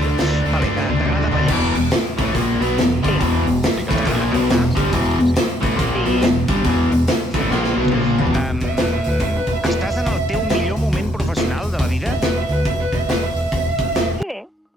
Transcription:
Already playing: fingered electric bass D2
0.01 overdriven electric guitar D3 A3 D4, open hi-hat
0.18 fingered electric bass D2, overdriven electric guitar D3 A3 D4, snare, open hi-hat
0.45 fingered electric bass D2, overdriven electric guitar D3 A3 D4, open hi-hat
0.61 fingered electric bass G2, overdriven electric guitar D3 A3 D4, kick, snare
0.76 snare
0.88 fingered electric bass D2, overdriven electric guitar D3 A3 D4, high tom
0.96 high tom
1.05 fingered electric bass D2, overdriven electric guitar D3 A3 D4, mid tom
1.18 mid tom
1.31 fingered electric bass D2, overdriven electric guitar D3 A3 D4, floor tom
1.40 floor tom
1.48 fingered electric bass E1, overdriven electric guitar E2 B2 E3, kick, crash
1.75 fingered electric bass E1, overdriven electric guitar E2 B2, open hi-hat
1.91 snare, open hi-hat
2.18 fingered electric bass A1, overdriven electric guitar A2 E3 A3, kick, open hi-hat
2.34 fingered electric bass A#1, overdriven electric guitar A#2 F3 A#3, kick, open hi-hat
2.60 fingered electric bass B1, overdriven electric guitar B2 F#3 B3, open hi-hat
2.77 fingered electric bass E1, overdriven electric guitar E2 B2, snare, open hi-hat
3.03 fingered electric bass G1, overdriven electric guitar G2 D3 G3, kick, open hi-hat
3.19 fingered electric bass E1, overdriven electric guitar E2 B2 E3, kick, open hi-hat
3.46 fingered electric bass E1, overdriven electric guitar E2 B2, open hi-hat
3.63 snare, open hi-hat
3.89 fingered electric bass A1, overdriven electric guitar A2 E3 A3, kick, open hi-hat
4.05 fingered electric bass A#1, overdriven electric guitar A#2 F3 A#3, kick, open hi-hat
4.32 fingered electric bass B1, overdriven electric guitar B2 F#3 B3, open hi-hat
4.48 fingered electric bass E1, overdriven electric guitar E2 B2, snare, open hi-hat
4.75 fingered electric bass G1, overdriven electric guitar G2 D3 G3, kick, open hi-hat
4.92 fingered electric bass E1, overdriven electric guitar E2 B2 E3, kick, open hi-hat
5.19 fingered electric bass E1, overdriven electric guitar E2 B2, open hi-hat
5.36 snare, open hi-hat
5.61 fingered electric bass A1, overdriven electric guitar A2 E3 A3, kick, open hi-hat
5.77 fingered electric bass A#1, overdriven electric guitar A#2 F3 A#3, kick, open hi-hat
6.05 fingered electric bass B1, overdriven electric guitar B2 F#3 B3, open hi-hat
6.22 fingered electric bass E1, overdriven electric guitar E2 B2, snare, open hi-hat
6.48 fingered electric bass G1, overdriven electric guitar G2 D3 G3, kick, open hi-hat
6.64 fingered electric bass E1, overdriven electric guitar E2 B2 E3, kick, open hi-hat
6.91 fingered electric bass E1, overdriven electric guitar E2 B2, open hi-hat
7.07 snare, open hi-hat
7.34 fingered electric bass A1, overdriven electric guitar A2 E3 A3, kick, open hi-hat
7.50 fingered electric bass A#1, overdriven electric guitar A#2 F3 A#3, snare
7.64 snare
7.76 fingered electric bass B1, overdriven electric guitar B2 F#3 B3
7.84 high tom
7.92 fingered electric bass A#1, overdriven electric guitar A#2 F3 A#3, mid tom
8.18 fingered electric bass E1, overdriven electric guitar E2 B2 E3, floor tom
8.27 floor tom
8.34 fingered electric bass E1, kick, open hi-hat
8.60 fingered electric bass E1, kick, open hi-hat
8.65 lead electric guitar E5
8.77 fingered electric bass E1, lead electric guitar B4, snare, open hi-hat
8.93 lead electric guitar E5
9.04 fingered electric bass D2, lead electric guitar B4, open hi-hat
9.20 fingered electric bass E1, lead electric guitar E5, kick, open hi-hat
9.37 lead electric guitar B4
9.47 fingered electric bass E1, kick, open hi-hat
9.53 lead electric guitar E5
9.64 fingered electric bass E1, lead electric guitar B4, snare, open hi-hat
9.79 lead electric guitar E5
9.90 fingered electric bass E1, open hi-hat
10.06 fingered electric bass E1, kick, open hi-hat
10.33 fingered electric bass E1, kick, open hi-hat
10.50 fingered electric bass E1, snare, open hi-hat
10.76 fingered electric bass D2, open hi-hat
10.93 fingered electric bass E1, kick, open hi-hat
11.19 fingered electric bass E1, kick, open hi-hat
11.36 fingered electric bass E1, snare, open hi-hat
11.63 fingered electric bass E1, open hi-hat
11.78 fingered electric bass E1, kick, open hi-hat
12.05 fingered electric bass E1, lead electric guitar E5, kick, open hi-hat
12.22 fingered electric bass E1, lead electric guitar B4, snare, open hi-hat
12.37 lead electric guitar E5
12.49 fingered electric bass D2, lead electric guitar B4, open hi-hat
12.65 fingered electric bass E1, lead electric guitar E5, kick, open hi-hat
12.81 lead electric guitar B4
12.92 fingered electric bass E1, lead electric guitar E5, kick, open hi-hat
13.08 fingered electric bass E1, lead electric guitar B4, snare, open hi-hat
13.23 lead electric guitar E5
13.34 fingered electric bass E1, open hi-hat
13.52 fingered electric bass E1, kick, open hi-hat
13.79 fingered electric bass E1, kick, open hi-hat
13.95 fingered electric bass E1, snare, open hi-hat

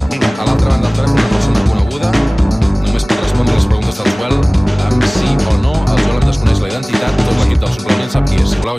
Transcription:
Already playing: tonewheel organ G3 B3 C#4 A4
0.11 closed hi-hat, tambourine
0.22 picked electric bass A2, snare, clap, closed hi-hat, tambourine
0.35 tambourine
0.46 analog synth bass A1, picked electric bass C#3, closed hi-hat
0.59 picked electric bass G2, kick, tambourine
0.70 picked electric bass A2, kick, closed hi-hat, tambourine
0.83 snare, tambourine
0.94 closed hi-hat
1.07 picked electric bass C#3, tambourine
1.18 picked electric bass A2, snare, clap, open hi-hat, tambourine
1.31 analog synth bass A1, picked electric bass G3, snare, tambourine
1.42 picked electric bass C#3, closed hi-hat
1.55 picked electric bass G2, snare, tambourine
1.66 picked electric bass A2, kick, closed hi-hat, tambourine
1.79 kick, tambourine
1.91 closed hi-hat
2.03 analog synth bass A1, picked electric bass A2, tambourine
2.14 analog synth bass A1, picked electric bass C#3, snare, clap, closed hi-hat, tambourine
2.27 tambourine
2.38 picked electric bass G2, kick, closed hi-hat
2.51 picked electric bass A2, tambourine
2.62 analog synth bass G1, picked electric bass G2, tonewheel organ F#4, kick, closed hi-hat, tambourine
2.75 tambourine
2.86 closed hi-hat
2.99 tambourine
3.10 snare, clap, closed hi-hat, tambourine
3.22 analog synth bass G1, snare, tambourine
3.34 picked electric bass B2, closed hi-hat
3.47 snare, tambourine
3.58 analog synth bass D1, picked electric bass G2, kick, closed hi-hat, tambourine
3.71 kick, tambourine
3.82 analog synth bass B1, closed hi-hat
3.95 closed hi-hat, tambourine
4.06 picked electric bass G2, snare, clap, closed hi-hat, tambourine
4.19 tambourine
4.30 analog synth bass G1, picked electric bass C#3, closed hi-hat
4.43 picked electric bass F#2, kick, tambourine
4.54 picked electric bass G2, kick, closed hi-hat, tambourine
4.66 snare, tambourine
4.79 closed hi-hat
4.91 picked electric bass B2, tambourine
5.02 picked electric bass G2, snare, clap, open hi-hat, tambourine
5.15 analog synth bass G1, picked electric bass F#3, snare, tambourine
5.26 picked electric bass C#3, closed hi-hat
5.39 picked electric bass F#2, snare, tambourine
5.50 picked electric bass G2, kick, closed hi-hat, tambourine
5.63 kick, tambourine
5.74 analog synth bass G1, closed hi-hat
5.87 picked electric bass B2, tambourine
5.98 picked electric bass G2, snare, clap, closed hi-hat, tambourine
6.11 tambourine
6.22 picked electric bass C#3, kick, closed hi-hat
6.35 tambourine
6.46 picked electric bass G2, kick, closed hi-hat, tambourine
6.59 tambourine
6.70 closed hi-hat
6.83 tambourine
6.94 snare, clap, closed hi-hat, tambourine
7.07 analog synth bass G1, snare, tambourine
7.18 picked electric bass B2, snare, closed hi-hat
7.31 snare, tambourine
7.42 analog synth bass D1, picked electric bass G2, kick, closed hi-hat, tambourine
7.55 kick, tambourine
7.66 analog synth bass B1, closed hi-hat
7.79 closed hi-hat, tambourine
7.90 picked electric bass G2, snare, clap, closed hi-hat, tambourine
8.03 tambourine
8.14 analog synth bass G1, picked electric bass C#3
8.27 picked electric bass F#2, tambourine
8.38 picked electric bass G2, kick, closed hi-hat, tambourine
8.51 snare, tambourine

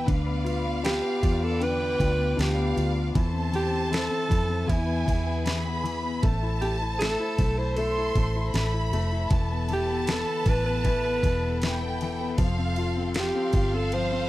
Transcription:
Already playing: grand piano E3 B3, string section B4
0.06 fingered electric bass D2, grand piano D3, string section D5 F5 D6, violin section F5, kick, ride
0.26 grand piano B3
0.44 grand piano F4, ride
0.64 grand piano B3
0.83 grand piano D4, alto saxophone G4, snare, ride
1.02 grand piano B3
1.22 fingered electric bass E2, grand piano F4, kick, ride
1.41 grand piano B3, alto saxophone A4
1.60 grand piano D3, alto saxophone B4, violin section G5, ride
1.80 grand piano B3
2.00 fingered electric bass D2, grand piano F4, kick, ride
2.18 grand piano B3
2.37 fingered electric bass D2, grand piano D4, alto saxophone G4, violin section F5, snare, ride
2.56 grand piano B3
2.76 fingered electric bass D2, grand piano F4, ride
2.96 grand piano B3
3.14 fingered electric bass E2, grand piano E3, string section A4 C5 E5 C6, violin section A5, kick, ride
3.33 grand piano C4
3.52 grand piano E3, alto saxophone G4, ride
3.71 grand piano C4
3.91 grand piano E3, alto saxophone A4, snare, ride
4.10 grand piano C4
4.29 fingered electric bass F2, grand piano E3, kick, ride
4.49 grand piano C4
4.67 fingered electric bass E2, grand piano E3, alto saxophone E4, string section G#4 B4, violin section G#5, kick, ride
4.86 grand piano B3
5.06 fingered electric bass E2, grand piano E3, kick, ride
5.26 grand piano B3
5.45 grand piano E3, violin section B5, snare, ride
5.64 grand piano B3
5.83 grand piano E3, ride
6.03 grand piano B3
6.22 fingered electric bass A1, grand piano A3, string section A4 C5, violin section A5, kick, ride
6.43 grand piano E4
6.61 grand piano A3, alto saxophone G4, ride
6.81 grand piano E4
6.99 grand piano A3, alto saxophone A4, snare, ride
7.20 grand piano E4
7.38 fingered electric bass B1, grand piano A3, kick, ride
7.58 grand piano E4, alto saxophone C5
7.76 grand piano A3, alto saxophone A4, violin section C6, ride
7.98 grand piano E4
8.15 fingered electric bass A1, grand piano A3, kick, ride
8.36 grand piano E4
8.53 fingered electric bass A1, grand piano A3, violin section B5, snare, ride
8.74 grand piano E4
8.92 fingered electric bass F1, grand piano A3, ride
9.12 grand piano E4
9.29 fingered electric bass E1, grand piano E3, string section B4 B5, violin section A5, kick, ride
9.51 grand piano B3
9.69 grand piano E3, ride
9.73 alto saxophone G4
9.89 grand piano B3
10.07 grand piano E3, snare, ride
10.12 alto saxophone A4
10.27 grand piano B3
10.46 fingered electric bass A1, grand piano E3, alto saxophone B4, kick, ride
10.66 grand piano B3, alto saxophone B4
10.84 grand piano E3, kick, ride
11.04 grand piano B3
11.23 fingered electric bass E1, grand piano E3, kick, ride
11.43 grand piano B3
11.61 grand piano E3, violin section G5, snare, ride
11.82 grand piano B3
12.01 grand piano E3, ride
12.21 grand piano B3
12.38 fingered electric bass F1, grand piano F3, violin section F5, string section F5 G5 C6, kick, ride
12.58 grand piano C4
12.76 grand piano F4, ride
12.96 grand piano C4
13.14 grand piano F4, violin section F5, snare, ride
13.20 alto saxophone G4
13.35 grand piano C4
13.53 fingered electric bass G1, grand piano F4, kick, ride
13.73 grand piano C4, alto saxophone A4
13.92 grand piano F3, alto saxophone C5, ride
14.12 grand piano C4

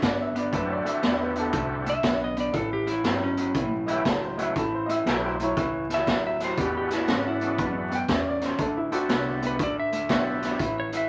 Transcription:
Already playing: electric slide guitar D4
0.02 upright bass G2, clean electric guitar D3 B3, upright piano D5, kick, snare, closed hi-hat
0.21 upright piano E5
0.35 clean electric guitar D3 B3, upright piano D5, closed hi-hat
0.52 upright bass F#2, clean electric guitar D3 A3, tonewheel organ A3 C4 D4 E4 F#4, upright piano B4, kick, closed hi-hat
0.67 upright piano C#5
0.72 upright piano D5
0.85 clean electric guitar D3 A3, upright piano E5, closed hi-hat
1.03 upright bass E2, clean electric guitar D3 B3, upright piano D5, snare, closed hi-hat
1.23 upright piano B4
1.36 clean electric guitar D3 B3, closed hi-hat
1.40 upright piano A4
1.53 upright bass C2, clean electric guitar D3 A3, kick, closed hi-hat
1.86 clean electric guitar D3 A3, electric slide guitar E5, closed hi-hat
2.03 upright bass B1, clean electric guitar D3 B3, kick, snare, closed hi-hat
2.24 electric slide guitar D#5
2.37 clean electric guitar D3 B3, electric slide guitar D5, closed hi-hat
2.53 upright bass A1, clean electric guitar A2 E3, electric slide guitar A4, kick, closed hi-hat
2.73 electric slide guitar G4
2.87 clean electric guitar A2 E3, electric slide guitar E4, closed hi-hat
3.04 upright bass G1, clean electric guitar A2 F#3, electric slide guitar C4, snare, closed hi-hat
3.24 electric slide guitar C#4
3.37 clean electric guitar A2 F#3, closed hi-hat
3.54 upright bass B1, clean electric guitar A2 E3, kick, closed hi-hat
3.86 clean electric guitar A2 E3, tonewheel organ A3 B3 C#4 E4 G4, upright piano D#5, closed hi-hat
3.90 upright piano E5
4.05 upright bass C#2, clean electric guitar A2 F#3, upright piano A4, kick, snare, closed hi-hat
4.24 upright piano C5
4.37 clean electric guitar A2 F#3, tonewheel organ A3 B3 C#4 E4 F#4, upright piano D#5, closed hi-hat
4.42 upright piano E5
4.56 upright bass A1, clean electric guitar A2 E3, upright piano A4, kick, closed hi-hat
4.75 upright piano C5
4.86 clean electric guitar A2 E3, upright piano D#5, closed hi-hat
4.91 upright piano E5
5.06 upright bass B1, clean electric guitar A2 F#3, tonewheel organ A3 B3 C#4 E4 G4, upright piano A4, snare, closed hi-hat
5.25 upright piano C5
5.40 clean electric guitar A2 F#3, upright piano E4 C#5, closed hi-hat
5.57 upright bass C#2, clean electric guitar A2 E3, kick, closed hi-hat
5.90 clean electric guitar A2 E3, snare, closed hi-hat
5.94 electric slide guitar E5
6.07 upright bass D2, clean electric guitar A2 F#3, kick, snare, closed hi-hat
6.27 electric slide guitar E5
6.40 clean electric guitar A2 F#3, electric slide guitar C5, snare, closed hi-hat
6.57 upright bass E2, clean electric guitar E2 B2, tonewheel organ G#3 B3 D4 E4 F#4, electric slide guitar G4, kick, closed hi-hat
6.77 electric slide guitar G4
6.91 clean electric guitar E2 B2, electric slide guitar E4, snare, closed hi-hat
7.08 clean electric guitar E2 C#3, upright bass G#2, electric slide guitar C4, snare, closed hi-hat
7.28 electric slide guitar E4
7.41 clean electric guitar E2 C#3, closed hi-hat
7.58 clean electric guitar E2 B2, upright bass F#2, kick, closed hi-hat
7.90 clean electric guitar E2 B2, upright piano F#5, closed hi-hat
7.95 upright piano G5
8.09 upright bass E2, clean electric guitar E2 C#3, upright piano E5, kick, snare, closed hi-hat
8.28 upright piano D5
8.41 clean electric guitar E2 C#3, upright piano C5, snare, closed hi-hat
8.59 upright bass D2, clean electric guitar D3 A3, upright piano A4, kick, closed hi-hat
8.77 upright piano E4
8.91 clean electric guitar D3 A3, tonewheel organ A3 C4 D4 E4 F#4, upright piano F#4, closed hi-hat
9.09 upright bass C2, clean electric guitar D3 B3, snare, closed hi-hat
9.42 clean electric guitar D3 B3, closed hi-hat
9.47 electric slide guitar B4
9.59 upright bass D2, clean electric guitar D3 A3, kick, closed hi-hat
9.63 electric slide guitar D5
9.79 electric slide guitar E5
9.92 clean electric guitar D3 A3, closed hi-hat
10.09 upright bass B1, clean electric guitar D3 B3, tonewheel organ A3 C4 D4 E4 F#4, kick, snare, closed hi-hat
10.42 clean electric guitar D3 B3, snare, closed hi-hat
10.59 upright bass A1, clean electric guitar A2 E3, kick, closed hi-hat
10.80 electric slide guitar C#5
10.92 clean electric guitar A2 E3, closed hi-hat
10.97 electric slide guitar E5

